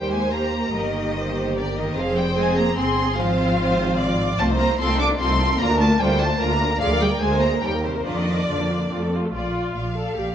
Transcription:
Already playing: D#2 G3 A#3 G4 C5 G5
0.12 G#3 G#5
0.32 A#3 G4 A#5
0.73 G1 D#3 A#3 G4 A#4 D#5
1.15 C5
1.56 D3 A#4 D5
1.76 D#3 D#5
1.95 F1 F3 C4 G#4 C5 F5
2.16 G3 G5
2.36 G#3 C4 G#4 G#5
2.56 A#3 A#5
2.77 G1 C4 G#4 C6
3.17 G#1 F3 C4 F4 C5 F5
3.59 C5
4.00 D5
4.38 C2 A3 C4 F4 C5 A5
4.49 A3 D#4
4.58 A#3 C4 F4 A#5
4.69 A3 D#4
4.79 C2 C4 F4 A4 C6
4.89 A3 D#4
4.99 C4 D4 F4 D6
5.09 A3 D#4
5.19 C2 C4 F4 A4 C6
5.29 A3 D#4
5.39 C4 F4
5.50 A3 D#4
5.59 D2 A#3 D4 F4 A#4 A#5
5.70 A#3 D4
5.80 A3 D4 F4 A5
5.90 A#3 D4
6.00 D2 G3 D4 F4 C5 G5
6.11 A#3 D4
6.20 A3 D4 F4 A5
6.30 A#3 D4
6.40 D2 A#3 D4 F4 A#4 A#5
6.49 A#3 D4
6.60 D4 F4
6.70 A#3 D4
6.80 D2 F3 G#3 G#4 D5 F5
6.91 A#3 A#4
7.00 G3 G#3 G#4 G5
7.11 A#3 A#4
7.20 D2 G#3 G#4 C5 G#5
7.32 A#3 A#4
7.41 G#3 A#3 G#4 A#5
7.52 A#3 A#4
7.62 D#2 G3 G4 A#4 G5
7.73 A#3 A#4
7.84 C3 G3 G4 C5
7.95 A#3 A#4
8.05 F2 D#3 D4 F4 D5 D#5
8.16 A#3 D4
8.27 D4 F4
8.38 A#3 D4
8.48 F2 D3 D4 F4 D5
8.59 A#3 D4
8.69 D4 F4
8.80 A#3 D4
8.90 F2 C4 F4
9.01 A3 A4
9.12 C4 F4
9.23 A3 A4
9.33 A#1 A#2 F4 D5
9.53 D5
9.74 A#1 A#2 D5 F5
9.95 A4 D5
10.16 A#1 A#2 G4 D5

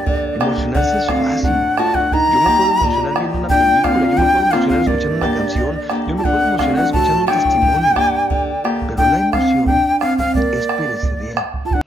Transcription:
Already playing: A#3 D4 G4 D5
0.06 D3, bombo low
0.40 A#3 D4 G4, bombo rim
0.58 bombo low
0.75 D3 D4 F#5, bombo low
1.09 A3 C4 D4 F#4 F5, bombo rim, bombo low
1.43 A2 D4 F#5, bombo low
1.77 A3 D4 F4 F#4 A5, bombo rim
1.94 D4 F#5, bombo low
2.12 D#3 D#4 A#5, bombo low
2.46 A#3 D#4 G4, bombo rim, bombo low
2.81 A#2, bombo low
3.16 A#3 D#4 G4, bombo rim
3.34 bombo low
3.49 A#2 D4 G5, bombo low
3.84 A#3 C4 D4 F4 F5, bombo rim, bombo low
4.17 F2 D4 G5, bombo low
4.51 A#3 C4 D4 F4 F5, bombo rim
4.69 C4 F5, bombo low
4.87 G2 A#3 D5, bombo low
5.21 A#3 D4 G4, bombo rim, bombo low
5.55 D3, bombo low
5.89 A#3 D4 G4, bombo rim
6.07 bombo low
6.18 F4 A5
6.24 D3 D4 F#5, bombo low
6.58 A3 C4 D4 F#4 F5, bombo rim, bombo low
6.76 D4 F#5
6.93 A2 F#4 A5, bombo low
7.27 F#3 A3 D4 G5, bombo rim
7.45 bombo low
7.62 G2, bombo low
7.95 A#3 D4 G4, bombo rim, bombo low
8.30 D3, bombo low
8.64 A#3 D4 G4, bombo rim
8.82 bombo low
8.98 D4 G5, bombo low
9.32 C4 F5, bombo rim, bombo low
9.66 D4 G5, bombo low
10.00 C4 F5, bombo rim
10.18 C4 F5, bombo low
10.35 A#3 D5, bombo low
10.69 bombo rim
11.03 bombo low
11.37 bombo rim
11.54 bombo low
11.65 F4 A5
11.71 D4 F#5, bombo low

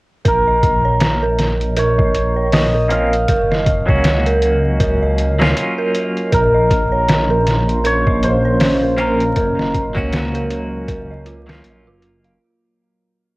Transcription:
0.24 A#1 A#4, kick, closed hi-hat
0.47 D#5
0.63 kick, closed hi-hat
0.85 C#5
1.00 snare, closed hi-hat
1.23 A#4
1.39 snare, closed hi-hat
1.61 closed hi-hat
1.77 A#4 C#5, closed hi-hat
1.98 D#5, kick
2.15 closed hi-hat
2.36 C#5
2.53 D#5, snare, open hi-hat
2.75 A#4
2.89 A#3 C4 C#4 F4 F5, closed hi-hat
3.13 closed hi-hat
3.28 F#1 A#4, kick, closed hi-hat
3.51 D#5, snare
3.66 kick, closed hi-hat
3.87 C#2 F#3 A#3 C#4 F#4 C#5, kick
4.04 snare, closed hi-hat
4.26 A#4, closed hi-hat
4.42 closed hi-hat
4.80 A#4, kick, closed hi-hat
5.03 D#5
5.18 closed hi-hat
5.39 F#3 A#3 C#4 F4 C#5, snare
5.57 closed hi-hat
5.78 A#4
5.95 closed hi-hat
6.17 closed hi-hat
6.32 A#1 A#3 C#4 A#4 F5 C6, kick, closed hi-hat
6.54 D#5
6.70 kick, closed hi-hat
6.92 C#5
7.08 snare, closed hi-hat
7.30 A#4
7.47 snare, closed hi-hat
7.69 closed hi-hat
7.84 A#4 C#5, closed hi-hat
8.07 D#5, kick
8.23 C5, closed hi-hat
8.45 C#5
8.60 snare, open hi-hat
8.83 A#4
8.98 A#3 C4 C#4 F4 A#4, closed hi-hat
9.20 closed hi-hat
9.36 F#1 F#3 A#4 C#5, kick, closed hi-hat
9.59 D#5, snare
9.74 kick, closed hi-hat
9.95 C#2 F#3 A#3 C#4 F#4 C#5, kick
10.13 snare, closed hi-hat
10.35 A#4, closed hi-hat
10.51 closed hi-hat
10.88 A#4, kick, closed hi-hat
11.11 D#5
11.26 F4, closed hi-hat
11.47 F#3 A#3 C#4 F4 A#4, snare
11.64 A#1, closed hi-hat
11.87 F#1 F4
12.02 closed hi-hat
12.24 F5, closed hi-hat

